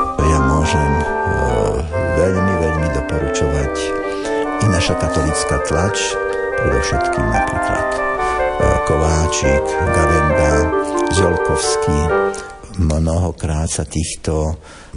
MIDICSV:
0, 0, Header, 1, 6, 480
1, 0, Start_track
1, 0, Key_signature, -2, "minor"
1, 0, Tempo, 433526
1, 682, Time_signature, 3, 2, 24, 8
1, 3086, Tempo, 415800
1, 10766, Tempo, 431965
1, 12686, Tempo, 454545
1, 14545, End_track
2, 0, Start_track
2, 0, Title_t, "Flute"
2, 0, Program_c, 0, 73
2, 202, Note_on_c, 0, 84, 68
2, 672, Note_off_c, 0, 84, 0
2, 681, Note_on_c, 0, 82, 88
2, 1169, Note_on_c, 0, 81, 66
2, 1186, Note_off_c, 0, 82, 0
2, 1653, Note_off_c, 0, 81, 0
2, 2125, Note_on_c, 0, 72, 45
2, 2501, Note_on_c, 0, 70, 35
2, 2517, Note_off_c, 0, 72, 0
2, 2602, Note_on_c, 0, 74, 47
2, 2618, Note_off_c, 0, 70, 0
2, 3087, Note_on_c, 0, 72, 40
2, 3104, Note_off_c, 0, 74, 0
2, 3439, Note_off_c, 0, 72, 0
2, 3445, Note_on_c, 0, 70, 43
2, 3572, Note_on_c, 0, 69, 47
2, 3589, Note_off_c, 0, 70, 0
2, 4033, Note_off_c, 0, 69, 0
2, 4040, Note_on_c, 0, 67, 48
2, 4507, Note_off_c, 0, 67, 0
2, 4514, Note_on_c, 0, 67, 37
2, 4746, Note_off_c, 0, 67, 0
2, 4753, Note_on_c, 0, 69, 42
2, 4822, Note_off_c, 0, 69, 0
2, 4998, Note_on_c, 0, 84, 36
2, 5246, Note_on_c, 0, 87, 33
2, 5264, Note_off_c, 0, 84, 0
2, 5477, Note_on_c, 0, 84, 37
2, 5494, Note_off_c, 0, 87, 0
2, 5729, Note_on_c, 0, 87, 33
2, 5746, Note_off_c, 0, 84, 0
2, 5964, Note_off_c, 0, 87, 0
2, 5970, Note_on_c, 0, 84, 34
2, 6208, Note_on_c, 0, 87, 40
2, 6226, Note_off_c, 0, 84, 0
2, 6431, Note_off_c, 0, 87, 0
2, 6438, Note_on_c, 0, 86, 39
2, 6675, Note_on_c, 0, 91, 35
2, 6692, Note_off_c, 0, 86, 0
2, 6915, Note_on_c, 0, 86, 37
2, 6932, Note_off_c, 0, 91, 0
2, 7160, Note_on_c, 0, 91, 31
2, 7178, Note_off_c, 0, 86, 0
2, 7385, Note_off_c, 0, 91, 0
2, 7392, Note_on_c, 0, 86, 36
2, 7633, Note_on_c, 0, 91, 43
2, 7650, Note_off_c, 0, 86, 0
2, 7875, Note_off_c, 0, 91, 0
2, 8129, Note_on_c, 0, 84, 41
2, 8570, Note_off_c, 0, 84, 0
2, 8576, Note_on_c, 0, 84, 41
2, 9057, Note_off_c, 0, 84, 0
2, 9063, Note_on_c, 0, 84, 43
2, 9298, Note_off_c, 0, 84, 0
2, 9305, Note_on_c, 0, 84, 46
2, 9527, Note_off_c, 0, 84, 0
2, 9533, Note_on_c, 0, 84, 42
2, 10014, Note_off_c, 0, 84, 0
2, 10020, Note_on_c, 0, 84, 41
2, 10505, Note_off_c, 0, 84, 0
2, 10511, Note_on_c, 0, 84, 50
2, 10758, Note_off_c, 0, 84, 0
2, 11015, Note_on_c, 0, 82, 47
2, 11478, Note_off_c, 0, 82, 0
2, 11487, Note_on_c, 0, 82, 40
2, 11716, Note_off_c, 0, 82, 0
2, 11722, Note_on_c, 0, 81, 41
2, 11951, Note_off_c, 0, 81, 0
2, 11957, Note_on_c, 0, 81, 48
2, 12192, Note_off_c, 0, 81, 0
2, 12442, Note_on_c, 0, 84, 43
2, 12483, Note_on_c, 0, 82, 46
2, 12494, Note_off_c, 0, 84, 0
2, 12918, Note_off_c, 0, 82, 0
2, 12936, Note_on_c, 0, 82, 40
2, 13170, Note_off_c, 0, 82, 0
2, 13184, Note_on_c, 0, 84, 41
2, 13421, Note_off_c, 0, 84, 0
2, 13428, Note_on_c, 0, 84, 39
2, 13663, Note_off_c, 0, 84, 0
2, 13672, Note_on_c, 0, 79, 52
2, 13931, Note_off_c, 0, 79, 0
2, 14545, End_track
3, 0, Start_track
3, 0, Title_t, "Oboe"
3, 0, Program_c, 1, 68
3, 197, Note_on_c, 1, 75, 64
3, 306, Note_off_c, 1, 75, 0
3, 438, Note_on_c, 1, 77, 54
3, 547, Note_off_c, 1, 77, 0
3, 674, Note_on_c, 1, 79, 60
3, 1153, Note_off_c, 1, 79, 0
3, 1160, Note_on_c, 1, 79, 54
3, 1638, Note_off_c, 1, 79, 0
3, 1646, Note_on_c, 1, 78, 49
3, 1757, Note_off_c, 1, 78, 0
3, 2123, Note_on_c, 1, 72, 50
3, 2476, Note_on_c, 1, 70, 34
3, 2493, Note_off_c, 1, 72, 0
3, 2593, Note_off_c, 1, 70, 0
3, 2599, Note_on_c, 1, 74, 48
3, 3072, Note_on_c, 1, 72, 46
3, 3089, Note_off_c, 1, 74, 0
3, 3442, Note_on_c, 1, 70, 35
3, 3460, Note_off_c, 1, 72, 0
3, 3553, Note_on_c, 1, 69, 50
3, 3570, Note_off_c, 1, 70, 0
3, 4037, Note_on_c, 1, 67, 47
3, 4054, Note_off_c, 1, 69, 0
3, 4508, Note_off_c, 1, 67, 0
3, 4515, Note_on_c, 1, 67, 50
3, 4625, Note_off_c, 1, 67, 0
3, 4769, Note_on_c, 1, 69, 44
3, 4994, Note_off_c, 1, 69, 0
3, 5001, Note_on_c, 1, 78, 42
3, 5244, Note_on_c, 1, 81, 36
3, 5262, Note_off_c, 1, 78, 0
3, 5484, Note_on_c, 1, 78, 39
3, 5502, Note_off_c, 1, 81, 0
3, 5724, Note_on_c, 1, 81, 34
3, 5741, Note_off_c, 1, 78, 0
3, 5965, Note_off_c, 1, 81, 0
3, 5971, Note_on_c, 1, 78, 38
3, 6202, Note_on_c, 1, 81, 33
3, 6219, Note_off_c, 1, 78, 0
3, 6428, Note_off_c, 1, 81, 0
3, 6435, Note_on_c, 1, 79, 39
3, 6666, Note_on_c, 1, 82, 35
3, 6684, Note_off_c, 1, 79, 0
3, 6920, Note_on_c, 1, 79, 39
3, 6937, Note_off_c, 1, 82, 0
3, 7148, Note_on_c, 1, 82, 39
3, 7165, Note_off_c, 1, 79, 0
3, 7377, Note_off_c, 1, 82, 0
3, 7384, Note_on_c, 1, 79, 41
3, 7620, Note_on_c, 1, 82, 38
3, 7638, Note_off_c, 1, 79, 0
3, 7868, Note_off_c, 1, 82, 0
3, 8104, Note_on_c, 1, 81, 44
3, 8566, Note_off_c, 1, 81, 0
3, 8573, Note_on_c, 1, 81, 43
3, 9055, Note_off_c, 1, 81, 0
3, 9066, Note_on_c, 1, 81, 43
3, 9296, Note_off_c, 1, 81, 0
3, 9303, Note_on_c, 1, 78, 52
3, 9538, Note_off_c, 1, 78, 0
3, 9545, Note_on_c, 1, 78, 51
3, 10020, Note_off_c, 1, 78, 0
3, 10028, Note_on_c, 1, 78, 45
3, 10509, Note_off_c, 1, 78, 0
3, 10518, Note_on_c, 1, 78, 46
3, 10762, Note_off_c, 1, 78, 0
3, 11007, Note_on_c, 1, 79, 53
3, 11474, Note_off_c, 1, 79, 0
3, 11481, Note_on_c, 1, 79, 46
3, 11715, Note_off_c, 1, 79, 0
3, 11720, Note_on_c, 1, 79, 56
3, 11946, Note_off_c, 1, 79, 0
3, 11953, Note_on_c, 1, 79, 47
3, 12190, Note_off_c, 1, 79, 0
3, 12436, Note_on_c, 1, 79, 49
3, 12911, Note_off_c, 1, 79, 0
3, 12918, Note_on_c, 1, 79, 43
3, 13161, Note_off_c, 1, 79, 0
3, 13167, Note_on_c, 1, 78, 44
3, 13413, Note_off_c, 1, 78, 0
3, 13421, Note_on_c, 1, 78, 37
3, 13653, Note_off_c, 1, 78, 0
3, 13659, Note_on_c, 1, 70, 55
3, 13858, Note_off_c, 1, 70, 0
3, 14545, End_track
4, 0, Start_track
4, 0, Title_t, "Clarinet"
4, 0, Program_c, 2, 71
4, 209, Note_on_c, 2, 67, 59
4, 676, Note_off_c, 2, 67, 0
4, 688, Note_on_c, 2, 67, 44
4, 1161, Note_off_c, 2, 67, 0
4, 1168, Note_on_c, 2, 67, 60
4, 1652, Note_on_c, 2, 69, 53
4, 1668, Note_off_c, 2, 67, 0
4, 1896, Note_off_c, 2, 69, 0
4, 2137, Note_on_c, 2, 72, 49
4, 2500, Note_on_c, 2, 70, 38
4, 2517, Note_off_c, 2, 72, 0
4, 2605, Note_off_c, 2, 70, 0
4, 2612, Note_on_c, 2, 74, 50
4, 3074, Note_off_c, 2, 74, 0
4, 3083, Note_on_c, 2, 72, 51
4, 3248, Note_off_c, 2, 72, 0
4, 3451, Note_on_c, 2, 70, 45
4, 3568, Note_on_c, 2, 69, 52
4, 3586, Note_off_c, 2, 70, 0
4, 4044, Note_on_c, 2, 67, 53
4, 4062, Note_off_c, 2, 69, 0
4, 4521, Note_off_c, 2, 67, 0
4, 4528, Note_on_c, 2, 67, 50
4, 4755, Note_on_c, 2, 69, 51
4, 4772, Note_off_c, 2, 67, 0
4, 4988, Note_on_c, 2, 74, 60
4, 5006, Note_off_c, 2, 69, 0
4, 5371, Note_on_c, 2, 72, 40
4, 5388, Note_off_c, 2, 74, 0
4, 5479, Note_on_c, 2, 75, 66
4, 5496, Note_off_c, 2, 72, 0
4, 5946, Note_off_c, 2, 75, 0
4, 5953, Note_on_c, 2, 74, 62
4, 6310, Note_off_c, 2, 74, 0
4, 6324, Note_on_c, 2, 72, 59
4, 6439, Note_on_c, 2, 70, 53
4, 6456, Note_off_c, 2, 72, 0
4, 6906, Note_off_c, 2, 70, 0
4, 6913, Note_on_c, 2, 67, 57
4, 7391, Note_on_c, 2, 72, 68
4, 7409, Note_off_c, 2, 67, 0
4, 7626, Note_on_c, 2, 74, 60
4, 7643, Note_off_c, 2, 72, 0
4, 7864, Note_on_c, 2, 77, 71
4, 7881, Note_off_c, 2, 74, 0
4, 8110, Note_on_c, 2, 75, 59
4, 8127, Note_off_c, 2, 77, 0
4, 8334, Note_off_c, 2, 75, 0
4, 8341, Note_on_c, 2, 79, 77
4, 8450, Note_off_c, 2, 79, 0
4, 8585, Note_on_c, 2, 77, 62
4, 8831, Note_on_c, 2, 75, 69
4, 8848, Note_off_c, 2, 77, 0
4, 9070, Note_off_c, 2, 75, 0
4, 9077, Note_on_c, 2, 74, 68
4, 9310, Note_off_c, 2, 74, 0
4, 9317, Note_on_c, 2, 74, 73
4, 9551, Note_off_c, 2, 74, 0
4, 9559, Note_on_c, 2, 72, 74
4, 9665, Note_off_c, 2, 72, 0
4, 9797, Note_on_c, 2, 74, 73
4, 10270, Note_off_c, 2, 74, 0
4, 10761, Note_on_c, 2, 72, 82
4, 10923, Note_off_c, 2, 72, 0
4, 11127, Note_on_c, 2, 70, 61
4, 11236, Note_on_c, 2, 74, 105
4, 11253, Note_off_c, 2, 70, 0
4, 11721, Note_on_c, 2, 72, 83
4, 11737, Note_off_c, 2, 74, 0
4, 11951, Note_off_c, 2, 72, 0
4, 11957, Note_on_c, 2, 69, 68
4, 12065, Note_off_c, 2, 69, 0
4, 12190, Note_on_c, 2, 67, 77
4, 12301, Note_off_c, 2, 67, 0
4, 12432, Note_on_c, 2, 65, 66
4, 12545, Note_off_c, 2, 65, 0
4, 12683, Note_on_c, 2, 67, 77
4, 12792, Note_off_c, 2, 67, 0
4, 12922, Note_on_c, 2, 67, 68
4, 13163, Note_off_c, 2, 67, 0
4, 13170, Note_on_c, 2, 69, 59
4, 13654, Note_off_c, 2, 69, 0
4, 13674, Note_on_c, 2, 67, 63
4, 13867, Note_off_c, 2, 67, 0
4, 14545, End_track
5, 0, Start_track
5, 0, Title_t, "French horn"
5, 0, Program_c, 3, 60
5, 203, Note_on_c, 3, 60, 55
5, 687, Note_on_c, 3, 57, 48
5, 703, Note_off_c, 3, 60, 0
5, 1158, Note_off_c, 3, 57, 0
5, 1164, Note_on_c, 3, 57, 45
5, 1641, Note_off_c, 3, 57, 0
5, 1647, Note_on_c, 3, 57, 44
5, 1889, Note_off_c, 3, 57, 0
5, 2128, Note_on_c, 3, 60, 41
5, 2610, Note_on_c, 3, 58, 33
5, 2626, Note_off_c, 3, 60, 0
5, 3068, Note_off_c, 3, 58, 0
5, 3074, Note_on_c, 3, 62, 38
5, 3555, Note_off_c, 3, 62, 0
5, 3566, Note_on_c, 3, 60, 36
5, 4036, Note_off_c, 3, 60, 0
5, 4047, Note_on_c, 3, 63, 42
5, 4526, Note_on_c, 3, 62, 42
5, 4543, Note_off_c, 3, 63, 0
5, 5486, Note_on_c, 3, 60, 40
5, 5504, Note_off_c, 3, 62, 0
5, 5962, Note_on_c, 3, 69, 47
5, 5979, Note_off_c, 3, 60, 0
5, 6433, Note_off_c, 3, 69, 0
5, 6440, Note_on_c, 3, 67, 46
5, 6910, Note_off_c, 3, 67, 0
5, 6916, Note_on_c, 3, 70, 45
5, 7381, Note_off_c, 3, 70, 0
5, 7388, Note_on_c, 3, 67, 54
5, 7874, Note_on_c, 3, 65, 47
5, 7891, Note_off_c, 3, 67, 0
5, 8330, Note_off_c, 3, 65, 0
5, 8337, Note_on_c, 3, 63, 48
5, 8825, Note_on_c, 3, 67, 57
5, 8842, Note_off_c, 3, 63, 0
5, 9315, Note_on_c, 3, 66, 50
5, 9332, Note_off_c, 3, 67, 0
5, 9793, Note_on_c, 3, 69, 54
5, 9811, Note_off_c, 3, 66, 0
5, 10265, Note_off_c, 3, 69, 0
5, 10272, Note_on_c, 3, 66, 60
5, 10763, Note_on_c, 3, 67, 61
5, 10779, Note_off_c, 3, 66, 0
5, 11241, Note_on_c, 3, 65, 60
5, 11257, Note_off_c, 3, 67, 0
5, 11571, Note_off_c, 3, 65, 0
5, 11709, Note_on_c, 3, 63, 57
5, 12198, Note_on_c, 3, 62, 59
5, 12214, Note_off_c, 3, 63, 0
5, 12684, Note_off_c, 3, 62, 0
5, 12690, Note_on_c, 3, 70, 64
5, 13162, Note_off_c, 3, 70, 0
5, 13169, Note_on_c, 3, 66, 50
5, 13281, Note_off_c, 3, 66, 0
5, 13661, Note_on_c, 3, 55, 51
5, 13859, Note_off_c, 3, 55, 0
5, 14545, End_track
6, 0, Start_track
6, 0, Title_t, "Bassoon"
6, 0, Program_c, 4, 70
6, 208, Note_on_c, 4, 36, 53
6, 687, Note_on_c, 4, 38, 51
6, 704, Note_off_c, 4, 36, 0
6, 1643, Note_off_c, 4, 38, 0
6, 1650, Note_on_c, 4, 38, 51
6, 1890, Note_off_c, 4, 38, 0
6, 2135, Note_on_c, 4, 48, 46
6, 2469, Note_off_c, 4, 48, 0
6, 2495, Note_on_c, 4, 46, 37
6, 2549, Note_off_c, 4, 46, 0
6, 2613, Note_on_c, 4, 50, 50
6, 3085, Note_on_c, 4, 48, 44
6, 3102, Note_off_c, 4, 50, 0
6, 3443, Note_on_c, 4, 46, 45
6, 3460, Note_off_c, 4, 48, 0
6, 3563, Note_on_c, 4, 45, 43
6, 3581, Note_off_c, 4, 46, 0
6, 4040, Note_on_c, 4, 43, 50
6, 4057, Note_off_c, 4, 45, 0
6, 4515, Note_off_c, 4, 43, 0
6, 4522, Note_on_c, 4, 43, 45
6, 4630, Note_off_c, 4, 43, 0
6, 4757, Note_on_c, 4, 45, 45
6, 4989, Note_off_c, 4, 45, 0
6, 4995, Note_on_c, 4, 42, 40
6, 5425, Note_off_c, 4, 42, 0
6, 5475, Note_on_c, 4, 42, 48
6, 5904, Note_off_c, 4, 42, 0
6, 5959, Note_on_c, 4, 42, 43
6, 6383, Note_off_c, 4, 42, 0
6, 6431, Note_on_c, 4, 43, 44
6, 6859, Note_off_c, 4, 43, 0
6, 6910, Note_on_c, 4, 43, 52
6, 7337, Note_off_c, 4, 43, 0
6, 7392, Note_on_c, 4, 43, 51
6, 7818, Note_off_c, 4, 43, 0
6, 7868, Note_on_c, 4, 48, 44
6, 8290, Note_off_c, 4, 48, 0
6, 8341, Note_on_c, 4, 48, 59
6, 8767, Note_off_c, 4, 48, 0
6, 8821, Note_on_c, 4, 48, 49
6, 9254, Note_off_c, 4, 48, 0
6, 9306, Note_on_c, 4, 50, 53
6, 9732, Note_off_c, 4, 50, 0
6, 9788, Note_on_c, 4, 50, 60
6, 10218, Note_off_c, 4, 50, 0
6, 10272, Note_on_c, 4, 50, 58
6, 10707, Note_off_c, 4, 50, 0
6, 10766, Note_on_c, 4, 51, 57
6, 11187, Note_off_c, 4, 51, 0
6, 11238, Note_on_c, 4, 51, 61
6, 11662, Note_off_c, 4, 51, 0
6, 11716, Note_on_c, 4, 48, 60
6, 12138, Note_off_c, 4, 48, 0
6, 12197, Note_on_c, 4, 50, 57
6, 12629, Note_off_c, 4, 50, 0
6, 12686, Note_on_c, 4, 50, 54
6, 13112, Note_off_c, 4, 50, 0
6, 13173, Note_on_c, 4, 50, 53
6, 13609, Note_off_c, 4, 50, 0
6, 13660, Note_on_c, 4, 43, 52
6, 13858, Note_off_c, 4, 43, 0
6, 14545, End_track
0, 0, End_of_file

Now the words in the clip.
Ja môžem e, veľmi, veľmi doporučovať i naša katolická tlač, predovšetkým napríklad e, Kováčik, Gavenda, Zolkovský. Mnohokrát sa týchto